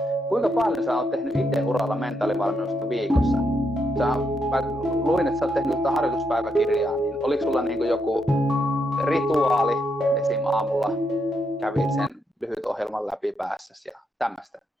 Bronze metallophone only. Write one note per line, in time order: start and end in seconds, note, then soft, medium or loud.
0.00 0.44 C#5 loud
0.44 1.34 E4 medium
1.34 2.23 C#4 medium
2.23 3.10 E4 medium
3.10 3.96 C#4 loud
3.96 4.82 G#4 medium
4.83 5.67 E4 medium
5.68 6.55 E4 medium
6.56 7.42 G#4 medium
7.42 8.28 E4 medium
8.28 9.14 C#4 medium
9.14 10.00 G#4 medium
10.01 10.87 C#5 loud
10.89 11.77 E4 medium
11.76 12.07 C#4 medium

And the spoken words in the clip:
Kuinka paljon sä oot tehnyt itse uralla mentaalivalmennusta viikossa? Sä, mä luin, että sä oot tehnyt tuota harjoituspäiväkirjaa, niin oliko sulla niin kuin joku rituaali, esim. aamulla kävit sen lyhyt ohjelman läpi päässäsi ja tämmöistä